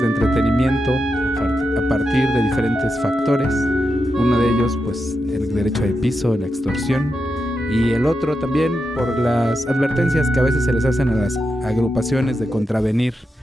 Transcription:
Already playing: upright bass C#2, oboe D5
0.20 upright bass C#2, marimba C#4, oboe E5, frame drum
0.67 marimba G#4, oboe G#5, frame drum
0.91 marimba C#4
1.13 marimba A4, oboe F#5
1.36 marimba C#4, oboe E5, frame drum
1.60 marimba A4, oboe F#5
1.72 celesta A4
1.83 marimba C#4, frame drum
2.06 marimba A4, oboe G#5
2.29 marimba C#4, frame drum
2.52 oboe F#5, frame drum
2.75 marimba G#4, celesta E5
2.90 oboe F#5
2.97 marimba C#4, oboe E5
3.21 marimba G#4
3.44 upright bass C#2, marimba C#4, oboe F#5, frame drum
3.67 marimba F#4, frame drum
3.90 marimba D4
4.14 marimba F#4, oboe C#5
4.36 marimba A3, frame drum
4.60 frame drum
4.83 marimba A4, frame drum
5.06 marimba C#4
5.29 marimba A4
5.52 marimba A3
5.74 marimba F#4, frame drum
5.98 marimba D4
6.21 marimba A4, frame drum
6.44 marimba C#4
6.67 upright bass C#2, marimba B3, oboe B4, frame drum
6.83 celesta G#5
6.90 oboe D5, frame drum
7.13 marimba G#4, oboe C#5
7.37 marimba B3
7.57 marimba G#4, oboe B4, frame drum
7.83 marimba C#4, frame drum
8.04 marimba G#4, oboe C#5
8.29 marimba B3, frame drum
8.50 marimba G#4, oboe C#5
8.73 marimba B3, oboe D5, frame drum
8.96 marimba G#4, oboe E5, frame drum
9.22 marimba C#4, frame drum
9.44 marimba G#4, oboe E5
9.67 marimba C#4, oboe F#5, frame drum
9.91 upright bass B1, marimba A4, frame drum
10.14 marimba B3, frame drum
10.37 marimba F#4
10.60 marimba B3
10.83 marimba F#4, frame drum
11.07 marimba B3, frame drum
11.30 marimba F#4
11.36 celesta F#5
11.40 celesta A5
11.54 frame drum
11.76 marimba B3
11.99 marimba A4, frame drum
12.22 marimba D4, frame drum
12.46 marimba A4, celesta B4, frame drum

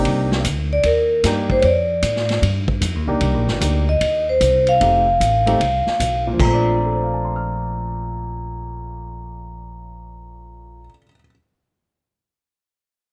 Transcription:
Already playing: grand piano C3 A#3 D4 D#4 G4
0.05 upright bass C2, kick, ride
0.32 snare
0.45 upright bass D2, kick, hi-hat pedal, ride
0.73 vibraphone D5
0.83 upright bass D#2, vibraphone A#4, kick, ride
1.23 upright bass G2, grand piano A#3 D4 D#4 G4, kick, snare, hi-hat pedal, ride
1.50 vibraphone C5, kick
1.60 upright bass F2, vibraphone C#5, kick, ride
1.66 vibraphone D5
2.02 upright bass A2, kick, hi-hat pedal, ride
2.16 snare
2.29 snare, ride
2.42 upright bass G2, kick, ride
2.68 kick
2.81 upright bass F2, kick, hi-hat pedal, ride
2.95 upright bass D#2
3.07 upright bass C2, grand piano A#3 D4 D#4 G4
3.21 upright bass C2, kick, ride
3.34 upright bass A#1
3.47 upright bass G1, snare
3.61 upright bass D2, grand piano A#3 D4 D#4 G4, kick, hi-hat pedal, ride
3.89 vibraphone D#5
4.01 upright bass D#2, kick, ride
4.29 vibraphone C5
4.41 upright bass C2, kick, hi-hat pedal, ride
4.67 vibraphone F5, ride
4.81 upright bass F1, grand piano A3 C4 D#4 G4, kick, ride
5.20 upright bass A1, kick, hi-hat pedal, ride
5.46 grand piano A3 C4 D#4 G4, ride
5.60 upright bass C2, kick, ride
5.87 muted upright bass stroke, snare
6.00 upright bass B1, kick, hi-hat pedal, ride
6.27 grand piano A#2
6.33 grand piano F3
6.39 upright bass A#1, grand piano A3, vibraphone A#5, kick, splash
6.47 grand piano C4
6.53 grand piano D4
6.79 grand piano F4
6.86 grand piano A4
6.95 grand piano C5
7.04 grand piano F5
7.14 grand piano A5
7.25 grand piano C6
7.36 grand piano F6

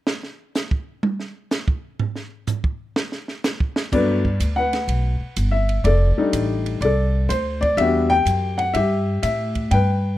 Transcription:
0.07 snare
0.23 snare
0.55 snare, hi-hat pedal
0.71 kick
1.03 high tom
1.20 snare
1.51 snare, hi-hat pedal
1.68 kick
1.99 floor tom
2.16 snare
2.47 floor tom, hi-hat pedal
2.64 kick
2.96 snare
3.12 snare
3.28 snare
3.44 snare, hi-hat pedal
3.60 kick
3.76 snare
3.92 upright bass G2, upright piano F#3 A3 B3 D4 B4 D5, kick, crash
4.25 kick
4.40 upright bass D2, hi-hat pedal, ride
4.56 upright piano B4 F#5
4.73 snare, ride
4.88 upright bass B1, ride
5.20 muted upright bass stroke
5.36 upright bass G1, hi-hat pedal, ride
5.51 upright piano E5
5.69 ride
5.84 upright bass F1, upright piano A4 D5, ride
6.17 upright piano G3 A3 D4 D#4, muted upright bass stroke
6.33 upright bass A1, hi-hat pedal, ride
6.66 ride
6.81 upright bass C2, upright piano A4 D5, ride
7.29 upright bass D2, upright piano C5, hi-hat pedal, ride
7.61 upright piano D5, kick, ride
7.77 upright bass E2, upright piano G3 B3 D4 F#4 G4 E5, ride
8.10 upright piano G5
8.25 upright bass F#2, hi-hat pedal, ride
8.58 upright piano F#5, ride
8.74 upright bass G2, upright piano G4 E5, ride
9.23 upright bass A2, upright piano E5, hi-hat pedal, ride
9.55 kick, ride
9.71 upright bass G2, upright piano B4 G5, ride

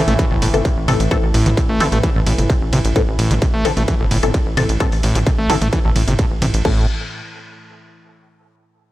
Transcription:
Already playing: synth drone A2 E3
0.08 analog synth bass A1, acid bass A3, closed hi-hat, mid tom
0.19 acid bass E3, kick, closed hi-hat, ride
0.31 analog synth bass G1, acid bass A1
0.42 analog synth bass G1, acid bass A2, open hi-hat, ride
0.54 analog synth bass G1, synth stab E3 C4 A4, closed hi-hat, mid tom
0.65 acid bass C3, kick, closed hi-hat, ride
0.77 analog synth bass A1
0.88 analog synth bass A1, acid bass C3, synth stab E3 C4 A4, mid tom, open hi-hat, ride
1.00 analog synth bass A1, closed hi-hat
1.11 acid bass A2, synth stab E3 C4 A4, kick, closed hi-hat, ride
1.23 analog synth bass A1
1.34 analog synth bass A1, acid bass A2, open hi-hat, ride
1.46 analog synth bass A1, acid bass A3, closed hi-hat, mid tom
1.57 acid bass C3, kick, closed hi-hat, ride
1.69 analog synth bass A1, acid bass A3
1.80 analog synth bass A1, acid bass C3, synth stab E3 C4 A4, open hi-hat, ride
1.92 analog synth bass A1, acid bass A3, closed hi-hat, mid tom
2.03 acid bass E3, kick, closed hi-hat, ride
2.15 acid bass A1, analog synth bass A1
2.26 analog synth bass A1, acid bass A2, open hi-hat, ride
2.38 analog synth bass G1, closed hi-hat, mid tom
2.49 acid bass C3, kick, closed hi-hat, ride
2.62 analog synth bass A1
2.73 analog synth bass A1, acid bass C3, mid tom, open hi-hat, ride
2.85 analog synth bass A1, closed hi-hat
2.96 acid bass A2, synth stab E3 C4 A4, kick, closed hi-hat, ride
3.08 analog synth bass A1
3.19 analog synth bass A1, acid bass A2, open hi-hat, ride
3.31 analog synth bass A1, acid bass A3, closed hi-hat, mid tom
3.42 acid bass C3, kick, closed hi-hat, ride
3.54 analog synth bass A1, acid bass A3
3.65 analog synth bass A1, acid bass C3, synth stab E3 C4 A4, open hi-hat, ride
3.77 analog synth bass A1, acid bass A3, closed hi-hat, mid tom
3.88 acid bass E3, kick, closed hi-hat, ride
4.00 analog synth bass G1, acid bass A1
4.11 analog synth bass G1, acid bass A2, open hi-hat, ride
4.23 analog synth bass G1, synth stab E3 C4 A4, closed hi-hat, mid tom
4.34 acid bass C3, kick, closed hi-hat, ride
4.46 analog synth bass A1
4.57 analog synth bass A1, acid bass C3, synth stab E3 C4 A4, mid tom, open hi-hat, ride
4.69 analog synth bass A1, closed hi-hat
4.80 acid bass A2, synth stab E3 C4 A4, kick, closed hi-hat, ride
4.92 analog synth bass A1, open hi-hat
5.03 analog synth bass A1, acid bass A2, open hi-hat, ride
5.15 analog synth bass A1, acid bass A3, closed hi-hat, mid tom
5.27 acid bass C3, kick, closed hi-hat, ride
5.38 analog synth bass A1, acid bass A3
5.50 analog synth bass A1, acid bass C3, synth stab E3 C4 A4, open hi-hat, ride
5.61 analog synth bass A1, acid bass A3, closed hi-hat, mid tom
5.73 acid bass E3, kick, closed hi-hat, ride
5.85 analog synth bass A1, acid bass A1
5.96 analog synth bass A1, acid bass A2, mid tom, open hi-hat, ride
6.08 analog synth bass G1, acid bass C3, closed hi-hat, mid tom
6.19 acid bass A2, kick, closed hi-hat, ride
6.31 analog synth bass A1
6.42 analog synth bass A1, acid bass C3, mid tom, open hi-hat, ride
6.54 analog synth bass A1, closed hi-hat
6.65 analog synth bass A1, acid bass A2, synth stab E3 C4 A4, kick, crash

